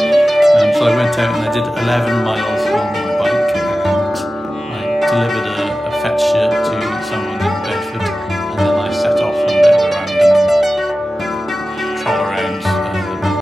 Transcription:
0.00 1.09 D2 medium
0.00 1.67 A2 medium
0.00 0.48 D3 medium
0.00 0.12 D5 medium
0.12 0.27 C#5 medium
0.28 0.43 D5 medium
0.28 tabla na medium
0.42 0.58 E5 loud
0.48 2.28 D3 medium
0.58 0.74 D5 medium
0.58 tabla te medium
0.74 0.89 D4 medium
0.88 1.03 E4 medium
0.88 tabla na medium
1.03 1.17 F#4 medium
1.10 3.49 D2 medium
1.17 1.33 E4 medium
1.17 tabla na medium
1.34 1.47 D4 medium
1.47 tabla na medium
1.68 3.85 A2 medium
1.76 2.06 E4 medium
1.76 2.04 D5 soft
1.76 tabla ke medium
1.93 tabla te medium
2.06 2.35 F#4 medium
2.06 tabla te medium
2.28 2.88 D3 medium
2.35 2.65 F#4 medium
2.35 2.64 D5 soft
2.35 tabla te soft
2.65 2.93 A4 medium
2.65 tabla te medium
2.81 tabla te soft
2.88 4.46 D3 soft
2.94 3.24 A4 medium
2.94 3.23 D5 soft
2.94 tabla ke soft
3.11 tabla te medium
3.24 3.54 F#4 medium
3.24 3.52 D5 soft
3.24 tabla te medium
3.41 tabla te medium
3.49 5.67 D2 soft
3.54 3.86 E4 medium
3.54 3.82 D5 soft
3.54 tabla ke medium
3.71 tabla te soft
3.85 6.26 A2 medium
3.85 4.70 D4 medium
3.85 tabla na loud
3.85 tabla ge medium
4.14 tabla te medium
4.45 5.06 D3 medium
4.45 tabla te medium
4.72 5.01 D5 soft
4.72 tabla te medium
5.01 5.28 F#4 medium
5.01 tabla na medium
5.06 6.87 D3 medium
5.29 5.62 F#4 medium
5.33 tabla te soft
5.57 6.15 D4 medium
5.64 8.05 D2 medium
5.64 tabla na medium
5.90 6.19 D5 soft
5.90 tabla na medium
6.20 6.48 D5 soft
6.20 tabla na medium
6.27 8.62 A2 medium
6.51 6.80 E4 medium
6.51 tabla te medium
6.81 7.10 F#4 medium
6.81 tabla te medium
6.87 7.45 D3 medium
7.11 7.39 F#4 medium
7.11 tabla te medium
7.40 7.63 A4 medium
7.40 tabla na medium
7.40 tabla ge medium
7.45 9.22 D3 medium
7.64 7.70 C#5 medium
7.70 8.00 A4 medium
7.70 tabla te medium
8.00 8.29 F#4 medium
8.00 tabla na medium
8.00 tabla ge medium
8.05 10.42 D2 medium
8.28 8.59 E4 medium
8.28 tabla ge soft
8.58 9.48 D4 medium
8.58 tabla na medium
8.58 tabla ge medium
8.63 10.98 A2 medium
8.86 9.15 D5 soft
8.86 tabla te medium
9.16 9.43 D5 soft
9.16 tabla te medium
9.22 9.82 D3 medium
9.44 tabla te medium
9.48 9.61 D5 medium
9.63 9.70 C#5 medium
9.71 9.75 C#5 medium
9.71 tabla na medium
9.78 9.91 A4 medium
9.82 11.59 D3 medium
9.91 10.05 C#5 loud
10.02 tabla te medium
10.07 10.20 D5 medium
10.21 10.34 E5 medium
10.31 10.48 D5 medium
10.31 tabla na medium
10.42 12.76 D2 medium
10.48 10.62 E5 medium
10.61 10.77 F#5 medium
10.61 tabla na medium
10.77 10.90 F#4 medium
10.89 tabla na medium
10.98 13.34 A2 medium
11.19 11.48 E4 medium
11.19 tabla ke medium
11.34 tabla te medium
11.48 11.76 F#4 medium
11.48 tabla te medium
11.59 12.15 D3 medium
11.77 12.01 F#4 medium
11.77 tabla te medium
12.00 12.07 C#5 medium
12.06 12.36 A4 medium
12.06 tabla na medium
12.15 13.40 D3 medium
12.36 12.64 A4 medium
12.36 tabla te medium
12.65 12.93 F#4 medium
12.65 tabla na medium
12.65 tabla ge medium
12.77 13.40 D2 medium
12.94 13.24 E4 medium
12.94 tabla ge soft
13.22 13.40 D4 medium
13.22 tabla na loud
13.22 tabla ge medium
13.35 13.40 A2 medium

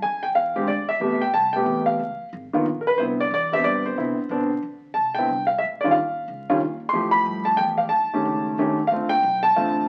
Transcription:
0.02 0.34 F2 medium
0.02 0.24 G#5 loud
0.23 0.28 G5 medium
0.35 0.66 E2 medium
0.35 0.66 F5 medium
0.56 0.66 D3 medium
0.56 0.67 G#3 medium
0.56 0.67 C4 medium
0.56 0.67 G4 medium
0.67 0.87 D2 medium
0.67 0.90 D5 medium
0.88 1.23 E5 medium
0.88 muted upright bass stroke soft
1.00 1.20 A1 medium
1.00 1.20 C3 medium
1.00 1.20 A3 medium
1.00 1.20 B3 medium
1.00 1.20 G4 medium
1.21 1.33 G5 medium
1.21 muted upright bass stroke soft
1.34 1.65 C2 medium
1.34 1.53 A5 medium
1.53 1.97 C3 medium
1.53 1.98 A3 medium
1.53 1.98 B3 medium
1.53 1.98 G4 medium
1.53 1.88 G5 medium
1.66 1.98 E2 medium
1.86 2.28 F5 medium
1.99 2.19 C#2 medium
2.21 muted upright bass stroke soft
2.33 2.52 G#1 medium
2.53 2.64 D#3 medium
2.53 2.64 A#3 medium
2.53 2.64 B3 medium
2.53 2.65 F4 medium
2.53 muted upright bass stroke soft
2.66 2.97 A#1 medium
2.81 2.86 A#4 medium
2.87 2.99 B4 medium
2.98 3.30 C2 medium
2.98 3.18 D3 medium
2.98 3.18 B3 medium
2.98 3.18 C4 soft
2.98 3.18 E4 medium
2.98 3.03 C5 medium
3.20 3.32 D5 medium
3.31 3.62 E2 medium
3.31 3.54 D5 loud
3.52 3.94 D3 medium
3.52 3.95 B3 medium
3.52 3.95 C4 medium
3.52 3.95 G4 medium
3.52 3.65 E5 loud
3.63 3.95 G2 medium
3.63 3.86 D5 loud
3.86 4.59 C5 medium
3.96 4.16 C3 medium
3.96 4.16 D3 medium
3.96 4.16 B3 soft
3.96 4.16 C4 medium
3.96 4.16 E4 medium
4.17 muted upright bass stroke soft
4.29 4.61 B2 medium
4.29 4.49 D3 medium
4.29 4.49 B3 medium
4.29 4.50 C4 medium
4.29 4.49 D4 medium
4.62 4.95 D3 medium
4.94 5.27 C3 medium
4.94 5.17 A5 medium
5.14 5.28 D3 medium
5.14 5.28 B3 soft
5.14 5.28 E4 medium
5.14 5.46 G5 medium
5.19 5.28 C4 medium
5.28 5.60 C2 medium
5.47 5.60 F5 medium
5.58 5.94 D2 medium
5.58 5.64 E5 medium
5.81 5.94 D#3 medium
5.81 5.94 G3 medium
5.81 5.94 F4 medium
5.81 5.94 D5 medium
5.85 5.94 C#4 medium
5.91 6.76 F5 medium
5.96 6.27 D#2 medium
6.28 6.60 C#2 medium
6.49 6.60 D#3 medium
6.49 6.60 G3 medium
6.49 6.60 C#4 medium
6.49 6.60 F4 medium
6.61 6.92 D#2 medium
6.89 7.25 F2 medium
6.89 7.13 C6 loud
6.93 7.85 F3 medium
6.93 7.85 A3 medium
6.93 7.85 E4 medium
6.93 7.85 G4 medium
7.11 7.43 B5 loud
7.26 7.58 G2 medium
7.45 7.57 A5 medium
7.57 7.91 E2 medium
7.57 7.62 G5 loud
7.78 7.83 F5 medium
7.89 8.24 D#2 medium
7.89 8.73 A5 medium
8.14 8.56 D#3 medium
8.14 8.56 A3 medium
8.14 8.56 C#4 medium
8.14 8.56 G4 medium
8.25 8.57 C#2 medium
8.58 8.90 A1 medium
8.58 8.77 D#3 medium
8.58 8.77 A3 medium
8.58 8.77 C#4 medium
8.58 8.78 G4 medium
8.87 9.22 D2 medium
8.87 9.11 F5 medium
8.92 9.10 D3 medium
8.92 9.10 A3 medium
8.92 9.11 C4 medium
8.92 9.10 F4 medium
9.09 9.45 G5 loud
9.23 9.55 B1 medium
9.43 9.88 A5 loud
9.56 9.88 A1 medium
9.56 9.88 D3 medium
9.56 9.88 A3 medium
9.56 9.88 C4 medium
9.56 9.88 F4 medium

